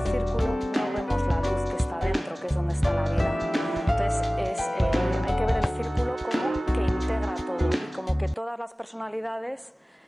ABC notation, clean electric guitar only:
X:1
M:4/4
L:1/16
Q:"Swing 16ths" 1/4=86
K:Em
V:1 name="Clean electric guitar"
z4 [Gdf] z6 [Gdf] z4 | z4 [=FBe] z6 [FBe] [G^c^f] z3 | z4 [_EFc] z6 [EFc] z4 |]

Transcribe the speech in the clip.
círculo, no vemos la luz que está dentro, que es donde está la vida. Entonces, es, eh, hay que ver el círculo como que integra todo y como que todas las personalidades,